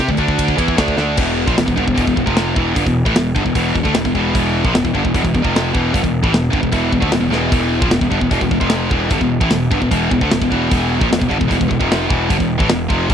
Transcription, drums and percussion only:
0.09 kick
0.17 kick, ride
0.28 kick
0.39 kick, ride
0.48 kick
0.58 kick, ride
0.68 kick
0.78 kick, snare, ride
0.88 kick
0.97 snare
1.17 kick, crash
1.48 kick
1.58 snare, open hi-hat
1.68 kick
1.78 kick
1.88 kick
1.98 kick, open hi-hat
2.07 kick
2.17 kick
2.27 kick
2.37 snare, open hi-hat
2.56 kick
2.76 kick, open hi-hat
2.86 kick
3.06 kick
3.16 snare, open hi-hat
3.36 kick
3.46 kick
3.55 kick, open hi-hat
3.75 kick
3.85 kick
3.95 snare, open hi-hat
4.05 kick
4.15 kick
4.35 kick, open hi-hat
4.65 kick
4.75 snare, open hi-hat
4.85 kick
4.95 kick
5.05 kick
5.14 kick, open hi-hat
5.25 kick
5.35 kick
5.45 kick
5.56 snare, open hi-hat
5.75 kick
5.94 kick, open hi-hat
6.04 kick
6.24 kick
6.34 snare, open hi-hat
6.53 kick
6.63 kick
6.72 kick, open hi-hat
6.92 kick
7.02 kick
7.12 snare, open hi-hat
7.32 snare
7.52 kick, open hi-hat
7.82 kick
7.91 snare, open hi-hat
8.01 kick
8.12 kick
8.21 kick
8.31 kick, open hi-hat
8.41 kick
8.51 kick
8.61 kick
8.70 snare, open hi-hat
8.91 kick
9.10 kick, open hi-hat
9.21 kick
9.41 kick
9.51 snare, open hi-hat
9.71 kick
9.82 kick
9.91 kick, open hi-hat
10.11 kick
10.21 kick
10.31 snare, open hi-hat
10.42 kick
10.52 kick
10.71 kick, open hi-hat
11.01 kick
11.13 snare, open hi-hat
11.22 kick
11.31 kick
11.41 kick
11.51 kick, open hi-hat
11.61 kick
11.71 kick
11.81 kick
11.92 snare, open hi-hat
12.10 kick
12.30 kick, open hi-hat
12.40 kick
12.60 kick
12.70 snare, open hi-hat
12.90 kick
13.10 kick

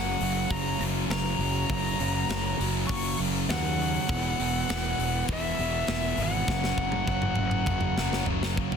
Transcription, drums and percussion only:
0.21 open hi-hat
0.51 kick, open hi-hat
0.81 open hi-hat
1.10 snare, open hi-hat
1.41 open hi-hat
1.70 kick, open hi-hat
2.00 open hi-hat
2.29 snare, open hi-hat
2.61 open hi-hat
2.89 kick, open hi-hat
3.20 open hi-hat
3.49 snare, open hi-hat
3.80 open hi-hat
4.09 kick, open hi-hat
4.40 open hi-hat
4.69 snare, open hi-hat
4.99 open hi-hat
5.28 kick, open hi-hat
5.58 open hi-hat
5.87 snare, open hi-hat
6.17 open hi-hat
6.48 kick, snare
6.64 snare
6.78 kick
6.92 high tom
7.07 kick
7.22 mid tom
7.36 mid tom
7.51 mid tom
7.66 kick, mid tom
7.81 mid tom
7.98 snare
8.13 snare
8.26 floor tom
8.43 snare
8.57 kick
8.72 floor tom

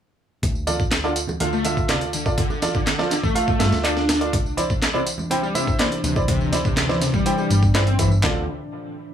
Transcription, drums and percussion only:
0.43 kick, closed hi-hat, tambourine, high bongo, high conga
0.55 tambourine
0.67 closed hi-hat, tambourine, high bongo, low conga
0.80 kick, tambourine, high conga
0.91 snare, clap, closed hi-hat, tambourine
1.04 tambourine, high bongo
1.16 closed hi-hat, tambourine
1.28 tambourine, high bongo, high conga, low conga
1.40 closed hi-hat, tambourine
1.53 tambourine
1.65 closed hi-hat, tambourine, high bongo, high conga
1.77 kick, tambourine
1.89 snare, clap, closed hi-hat, tambourine, high bongo
2.01 closed hi-hat, tambourine
2.13 closed hi-hat, tambourine
2.26 kick, tambourine, high bongo
2.38 kick, closed hi-hat, tambourine, high conga
2.50 tambourine, high bongo
2.62 snare, closed hi-hat, tambourine, low conga
2.74 kick, tambourine, high conga
2.87 snare, clap, closed hi-hat, tambourine, high bongo
2.99 snare, tambourine
3.11 snare, closed hi-hat, tambourine, high bongo
3.23 kick, tambourine, high conga, low conga
3.36 closed hi-hat, tambourine
3.48 kick, tambourine, high bongo
3.60 snare, closed hi-hat, tambourine, high conga
3.72 snare, tambourine, high bongo
3.85 clap, closed hi-hat, tambourine
3.97 snare, tambourine
4.09 snare, closed hi-hat, tambourine, high bongo
4.21 closed hi-hat, tambourine
4.33 kick, closed hi-hat, tambourine, high bongo, high conga
4.46 tambourine
4.57 closed hi-hat, tambourine, low conga
4.70 kick, tambourine, high bongo, high conga
4.82 snare, clap, closed hi-hat, tambourine
4.94 tambourine, high bongo
5.07 closed hi-hat, tambourine
5.18 tambourine, high conga, low conga
5.30 closed hi-hat, tambourine, high bongo
5.43 tambourine
5.55 closed hi-hat, tambourine, high bongo, high conga
5.67 kick, tambourine
5.79 snare, clap, closed hi-hat, tambourine
5.92 closed hi-hat, tambourine, high bongo
6.04 closed hi-hat, tambourine
6.16 kick, tambourine, high bongo
6.28 kick, closed hi-hat, tambourine, high conga
6.41 tambourine
6.52 snare, closed hi-hat, tambourine, high bongo, low conga
6.65 kick, tambourine, high conga
6.76 snare, clap, closed hi-hat, tambourine, high bongo
6.89 snare, tambourine
7.01 snare, closed hi-hat, tambourine
7.13 kick, tambourine, high bongo, high conga, low conga
7.26 closed hi-hat, tambourine
7.38 tambourine, high bongo
7.50 closed hi-hat, tambourine, high conga
7.63 kick, tambourine
7.74 snare, clap, closed hi-hat, tambourine, high bongo
7.87 closed hi-hat, tambourine
7.99 kick, closed hi-hat, tambourine, high bongo, low conga
8.12 tambourine
8.23 kick, snare, clap

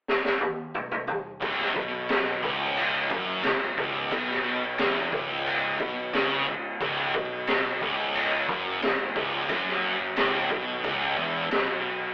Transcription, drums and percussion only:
0.08 snare
0.25 snare
0.41 high tom
0.74 mid tom
0.91 mid tom
1.07 floor tom
1.42 kick, crash
1.60 snare
1.76 kick
2.09 snare, crash
2.43 kick
2.77 crash
3.11 kick
3.43 snare, crash
3.78 kick
4.12 kick, crash
4.30 snare
4.78 snare, crash
5.12 kick
5.46 crash
5.80 kick
6.13 snare, crash
6.81 kick, crash
7.14 kick
7.47 snare, crash
7.81 kick
8.15 crash
8.49 kick
8.82 snare, crash
9.16 kick
9.49 kick, crash
9.68 snare
10.16 snare, crash
10.50 kick
10.84 kick, crash
11.51 snare, crash

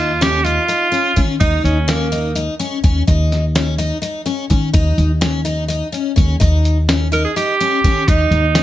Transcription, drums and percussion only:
0.22 snare, closed hi-hat
0.46 closed hi-hat
0.69 closed hi-hat
0.94 closed hi-hat
1.17 kick, closed hi-hat
1.41 kick, closed hi-hat
1.65 closed hi-hat
1.89 snare, closed hi-hat
2.13 closed hi-hat
2.36 closed hi-hat
2.61 closed hi-hat
2.84 kick, closed hi-hat
3.08 kick, closed hi-hat
3.32 snare, closed hi-hat
3.56 snare, closed hi-hat
3.79 closed hi-hat
4.03 closed hi-hat
4.26 closed hi-hat
4.51 kick, closed hi-hat
4.74 kick, closed hi-hat
4.98 closed hi-hat
5.22 snare, closed hi-hat
5.46 closed hi-hat
5.70 closed hi-hat
5.94 closed hi-hat
6.17 kick, closed hi-hat
6.41 kick, closed hi-hat
6.65 closed hi-hat
6.89 snare, closed hi-hat
7.13 closed hi-hat
7.37 closed hi-hat
7.61 closed hi-hat
7.84 kick, snare, closed hi-hat
8.08 kick, closed hi-hat
8.32 closed hi-hat
8.55 snare, closed hi-hat

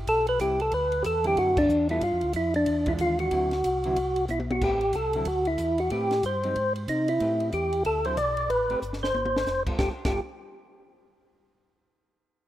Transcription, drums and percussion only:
0.07 kick, ride
0.27 ride
0.39 kick, hi-hat pedal, ride
0.60 ride
0.72 kick, ride
0.92 ride
1.04 kick, hi-hat pedal, ride
1.24 ride
1.37 kick, ride
1.57 kick, crash
1.69 hi-hat pedal
1.89 ride
2.01 kick, ride
2.21 ride
2.33 kick, hi-hat pedal, ride
2.54 ride
2.66 kick, ride
2.86 kick, ride
2.98 kick, hi-hat pedal, ride
3.19 ride
3.31 kick, ride
3.51 snare, ride
3.64 kick, hi-hat pedal, ride
3.84 ride
3.96 kick, ride
4.16 ride
4.28 hi-hat pedal, high tom
4.40 high tom
4.51 high tom
4.62 kick, crash
4.81 ride
4.93 kick, hi-hat pedal, ride
5.13 ride
5.25 kick, ride
5.45 ride
5.58 kick, hi-hat pedal, ride
5.78 ride
5.90 kick, ride
6.11 snare, ride
6.23 kick, hi-hat pedal, ride
6.43 ride
6.56 kick, ride
6.76 ride
6.88 kick, hi-hat pedal, ride
7.08 ride
7.20 kick, ride
7.40 ride
7.52 kick, hi-hat pedal, ride
7.73 ride
7.85 kick, ride
8.05 ride
8.17 kick, hi-hat pedal, ride
8.37 ride
8.50 kick, ride
8.70 ride
8.82 hi-hat pedal
8.93 snare
9.04 snare
9.15 high tom
9.25 high tom
9.36 snare
9.46 snare, hi-hat pedal
9.67 kick, crash
9.79 kick, snare
10.05 kick, snare, crash

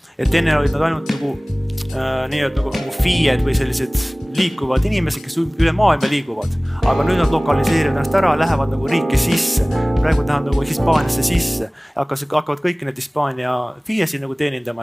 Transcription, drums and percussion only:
0.25 kick, closed hi-hat
0.66 kick, closed hi-hat
1.06 finger snap, snare, closed hi-hat
1.47 closed hi-hat
1.73 closed hi-hat
1.89 closed hi-hat
2.31 closed hi-hat
2.57 kick
2.72 finger snap, snare, closed hi-hat
3.00 kick
3.13 closed hi-hat
3.39 kick
3.54 kick, closed hi-hat
3.95 kick, closed hi-hat
4.20 closed hi-hat
4.35 finger snap, snare, closed hi-hat
4.76 kick, closed hi-hat
5.17 closed hi-hat
5.59 kick, closed hi-hat
6.00 finger snap, snare, closed hi-hat
6.42 closed hi-hat
6.65 closed hi-hat
6.83 kick, crash
7.23 kick, closed hi-hat
7.49 closed hi-hat
7.64 finger snap, snare, closed hi-hat
8.04 closed hi-hat
8.46 closed hi-hat
8.88 closed hi-hat
9.14 kick
9.30 finger snap, snare, closed hi-hat
9.57 kick
9.71 closed hi-hat
9.97 kick
10.12 kick, closed hi-hat
10.52 kick, closed hi-hat
10.92 finger snap, snare, closed hi-hat
11.33 kick, closed hi-hat

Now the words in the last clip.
et enne olid nad ainult nagu Äh, nii-öelda nagu, nagu FIE-d või sellised liikuvad inimesed, kes üle maailma liiguvad. aga nüüd nad lokaliseerivad ennast ära, lähevad nagu riiki sisse. praegu lähevad nagu Hispaaniasse sisse, hakkas, hakkavad kõiki neid Hispaania FIE-sid nagu teenindama.